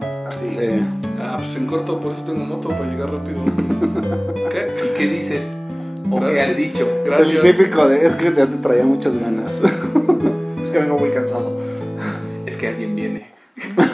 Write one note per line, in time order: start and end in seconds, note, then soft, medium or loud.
0.01 1.33 C#3 medium
0.01 0.99 E5 medium
0.36 1.38 G4 soft
0.70 1.37 G3 soft
1.03 1.37 A3 soft
1.03 1.36 C#5 medium
1.38 2.66 D3 medium
1.38 2.33 D5 medium
1.70 2.69 F4 soft
2.03 2.35 D4 soft
2.36 2.69 A3 soft
2.69 3.98 F2 medium
2.69 3.65 E5 medium
3.04 4.03 D4 soft
3.36 4.02 F3 soft
3.70 4.03 A3 soft
3.70 4.02 D5 medium
4.02 5.31 G2 medium
4.02 4.34 C5 medium
4.35 5.35 D4 soft
4.35 4.67 B4 medium
4.68 5.35 D3 soft
4.68 4.99 B4 medium
5.00 5.34 G3 soft
5.00 5.33 C5 medium
5.34 6.70 E3 soft
5.34 6.35 D5 medium
5.69 6.39 C4 soft
6.04 6.74 G3 soft
6.40 6.75 C4 soft
6.40 6.73 C5 medium
6.74 8.07 F3 medium
6.74 7.08 B4 medium
7.10 7.76 C4 soft
7.10 7.41 A4 soft
7.43 8.09 A3 soft
7.43 7.75 A4 medium
7.78 8.11 C4 soft
7.78 8.09 C5 medium
8.09 9.45 D3 soft
8.09 9.09 E5 medium
8.43 9.12 B3 soft
8.78 9.46 A3 soft
9.13 9.49 B3 soft
9.13 9.47 D5 soft
9.47 10.18 E3 soft
9.47 10.18 C5 medium
9.83 10.17 A3 soft
9.83 10.17 C4 soft
10.20 10.96 E3 soft
10.20 10.56 G#4 soft
10.57 10.94 B3 soft
10.57 10.94 D4 soft
10.57 10.96 B4 soft
10.98 12.58 A2 soft
10.98 11.77 B4 medium
11.39 12.62 C4 soft
11.80 12.60 E3 soft
11.80 13.18 A4 soft
12.22 13.18 A3 soft
12.61 13.18 E3 soft
13.00 13.18 C4 soft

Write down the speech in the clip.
Así. Sí. Ah, pues en corto, por eso tengo moto, para llegar rápido. ¿Qué? ¿Y qué dices? ¿O Gracias. qué han dicho? Gracias. El típico de, es que ya te traía muchas ganas. Es que vengo muy cansado. Es que alguien viene.